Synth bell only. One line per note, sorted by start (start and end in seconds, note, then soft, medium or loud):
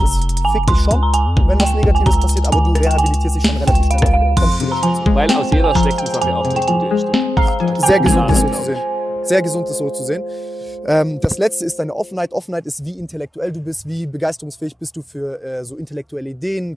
0.00 0.42 A#5 medium
0.45 0.65 G#5 medium
0.68 1.00 C6 loud
1.03 1.13 A#5 medium
1.14 1.57 G#5 medium
1.60 1.92 G5 medium
1.95 2.05 G#5 medium
2.06 2.50 A#5 medium
2.52 2.85 G#5 loud
2.87 2.97 G5 medium
2.98 3.42 G#5 medium
3.67 3.88 G5 medium
3.91 4.11 F5 medium
4.14 4.34 F5 medium
4.37 4.69 C6 loud
4.72 4.82 A#5 medium
4.83 5.26 G#5 medium
5.30 5.62 G5 medium
5.64 5.74 G#5 medium
5.76 6.19 A#5 medium
6.21 6.54 G#5 loud
6.56 6.66 G5 medium
6.68 7.11 G#5 medium
7.37 7.80 A#5 medium
7.83 8.03 G#5 medium
8.06 8.19 G#5 medium
8.29 9.41 G#5 medium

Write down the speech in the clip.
Es fickt dich schon, wenn was Negatives passiert, aber du rehabilitierst dich schon relativ schnell auch wieder. Du kommst wieder schnell zurück. Weil aus jeder schlechten Sache auch eine gute entsteht. Sehr gesund, das so zu ich. Sehr gesund, das so zu sehen. Ähm, das letzte ist deine Offenheit. Offenheit ist, wie intellektuell du bist, wie begeisterungsfähig bist du für äh, so intellektuelle Ideen,